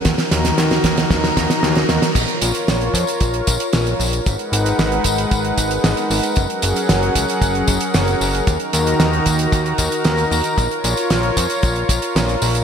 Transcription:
<<
  \new Staff \with { instrumentName = "Analog synth pad" } { \time 4/4 \key ais \phrygian \tempo 4 = 114 <dis dis' fis' ais' ais''>1 | <eis' ais' cis''>1 | <gis dis' ais' b' fis''>1 | <fis cis' gis' fis''>1 |
<dis dis' fis' ais''>1 | <eis' cis''>1 | }
  \new Staff \with { instrumentName = "Analog synth bass" } { \clef bass \time 4/4 \key ais \phrygian dis,8 dis,8 dis,8 dis,8 dis,8 dis,8 dis,8 dis,8 | ais,,8 ais,,8 ais,,8 eis,8 ais,,8 ais,,8 ais,,8 ais,,8 | gis,,8 gis,,8 gis,,8 gis,,8 gis,,8 gis,,8 gis,,8 gis,,8 | fis,,8 fis,,8 fis,,8 cis,8 fis,,8 fis,,8 fis,,8 fis,,8 |
dis,8 dis,8 dis,8 dis,8 dis,8 dis,8 dis,8 dis,8 | ais,,8 ais,,8 ais,,8 eis,8 ais,,8 ais,,8 ais,,8 ais,,8 | }
  \new DrumStaff \with { instrumentName = "Drums" } \drummode { \time 4/4 <hh bd sn>16 <hh sn>16 <hh sn>16 <hh sn>16 <hh sn>16 <hh sn>16 <hh bd sn>16 <hh sn>16 <hh bd sn>16 <hh sn>16 <hh bd sn>16 <hh sn>16 <hh sn>16 <hh sn>16 <hh sn>16 <hh sn>16 | <cymc hh bd tamb>16 hh16 <hh tamb>16 <hh tamb>16 <hh sn tamb>16 hh16 <hh bd tamb>16 <hh tamb>16 <hh bd tamb>16 hh16 <hh bd tamb>16 <hh tamb>16 <hh sn tamb>16 <hh tamb>16 <hho tamb>16 <hh tamb>16 | <hh bd tamb>16 hh16 <hh tamb>16 <hh tamb>16 <hh sn tamb>16 hh16 <hh bd tamb>16 <hh tamb>16 <hh bd tamb>16 hh16 <hh bd tamb>16 <hh tamb>16 <hh sn tamb>16 <hh tamb>16 <hho tamb>16 <hh tamb>16 | <hh bd tamb>16 hh16 <hh tamb>16 <hh tamb>16 <hh sn tamb>16 hh16 <hh bd tamb>16 <hh tamb>16 <hh bd tamb>16 hh16 <hh bd tamb>16 <hh tamb>16 <hh sn tamb>16 <hh tamb>16 <hho tamb>16 <hh tamb>16 |
<hh bd tamb>16 hh16 <hh tamb>16 <hh tamb>16 <hh sn tamb>16 hh16 <hh bd tamb>16 <hh tamb>16 <hh bd tamb>16 hh16 <hh bd tamb>16 <hh tamb>16 <hh sn tamb>16 <hh tamb>16 <hho tamb>16 <hh tamb>16 | <hh bd tamb>16 hh16 <hh tamb>16 <hh tamb>16 <hh sn tamb>16 hh16 <hh bd tamb>16 <hh tamb>16 <hh bd tamb>16 hh16 <hh bd tamb>16 <hh tamb>16 <hh sn tamb>16 <hh tamb>16 <hho tamb>16 <hh tamb>16 | }
>>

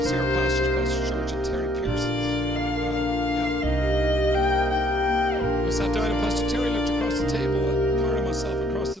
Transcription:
<<
  \new Staff \with { instrumentName = "Violin" } { \time 5/4 \key c \dorian \tempo 4 = 168 c''2. r2 | d''2 f''4 f''2 | ees''2 g''4 g''2 | bes'2 d''8. d''4.~ d''16 c''8 |
bes'1 r4 | }
  \new Staff \with { instrumentName = "Marimba" } { \time 5/4 \key c \dorian ees'8 g'8 ees'8 g'8 bes8 bes'8 ees'8 g'8 bes8 g'8 | d'8 f'8 d'8 r8 d'8 bes'8 d'8 f'8 d'8 bes'8 | ees'8 g'8 ees'8 g'8 bes8 bes'8 ees'8 g'8 bes8 g'8 | d'8 f'8 d'8 r8 d'8 bes'8 d'8 f'8 d'8 bes'8 |
ees'8 g'8 ees'8 g'8 bes8 bes'8 ees'8 g'8 bes8 g'8 | }
  \new Staff \with { instrumentName = "Harmonium" } { \time 5/4 \key c \dorian << { <c ees'>1~ <c ees'>4 | <d f'>1~ <d f'>4 | <c ees'>1~ <c ees'>4 | <d f'>1~ <d f'>4 |
<c ees'>1~ <c ees'>4 | } \\ { bes1~ bes4 | bes1~ bes4~ | bes1~ bes4~ | bes1~ bes4~ |
bes1~ bes4 | } >> }
  \new Staff \with { instrumentName = "Upright bass" } { \clef bass \time 5/4 \key c \dorian c,1~ c,4 | bes,,1~ bes,,4 | c,1~ c,4 | bes,,1~ bes,,4 |
c,1~ c,4 | }
>>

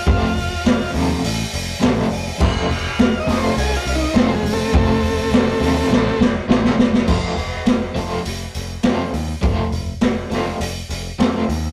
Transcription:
<<
  \new Staff \with { instrumentName = "Transistor combo organ" } { \time 4/4 \key f \mixolydian \tempo 4 = 102 f'4. r2 r8 | r4 \tuplet 3/2 { f''8 ees''8 c''8 aes'8 f'8 ees'8 c'8 aes8 <c a>8~ } | <c a>2~ <c a>8 r4. | r1 |
r1 | }
  \new Staff \with { instrumentName = "Overdriven electric guitar" } { \time 4/4 \key f \mixolydian <f, c f a c' f'>8 r4 <f, c f a c' f'>8 r4 <f, c f a c' f'>8 r8 | <f, c f a c' f'>8 r4 <f, c f a c' f'>8 r4 <f, c f a c' f'>8 r8 | <f, c f a c' f'>8 r4 <f, c f a c' f'>8 r4 <f, c f a c' f'>8 r8 | <f a c' f'>8 r4 <f a c' f'>8 r4 <f a c' f'>8 r8 |
<f a c' f'>8 r4 <f a c' f'>8 r4 <f a c' f'>8 r8 | }
  \new Staff \with { instrumentName = "Picked electric bass" } { \clef bass \time 4/4 \key f \mixolydian f,,8 f,,8 f,,8 ees,8 a,,8 f,,8 a,,8 f,,8 | f,,8 f,,8 f,,8 f,,8 c,8 c,8 f,,8 f,,8 | f,,8 f,,8 f,,8 ees,8 a,,8 f,,8 a,,8 f,,8 | f,,8 f,,8 f,,8 f,,8 f,,8 f,,8 f,8 ees,8 |
f,,8 f,,8 f,,8 f,,8 f,,8 f,,8 f,8 ees,8 | }
  \new DrumStaff \with { instrumentName = "Drums" } \drummode { \time 4/4 <hho bd>8 hho8 <hho sn>8 hho8 hho8 hho8 <hho sn>8 hho8 | <cymc bd>8 hho8 <hho sn>8 <hho sn>8 hho8 hho8 <hho sn>8 hho8 | <hho bd>8 hho8 <hho sn>8 hho8 sn8 sn8 sn16 sn16 sn16 sn16 | <cymc bd>8 hho8 <hho sn>8 hho8 hho8 hho8 <hho sn>8 hho8 |
<hho bd>8 hho8 <hho sn>8 <hho sn>8 hho8 hho8 <hho sn>8 hho8 | }
>>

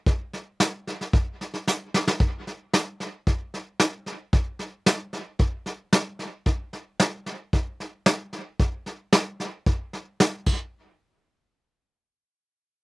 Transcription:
\new DrumStaff \with { instrumentName = "Drums" } \drummode { \time 4/4 \tempo 4 = 112 <bd sn>8 sn8 <hhp sn>8 sn16 sn16 <bd sn>8 sn16 sn16 <hhp sn>8 sn16 sn16 | <bd sn>8 sn8 <hhp sn>8 sn8 <bd sn>8 sn8 <hhp sn>8 sn8 | <bd sn>8 sn8 <hhp sn>8 sn8 <bd sn>8 sn8 <hhp sn>8 sn8 | <bd sn>8 sn8 <hhp sn>8 sn8 <bd sn>8 sn8 <hhp sn>8 sn8 |
<bd sn>8 sn8 <hhp sn>8 sn8 <bd sn>8 sn8 <hhp sn>8 <cymc bd>8 | r4 r4 r4 r4 | }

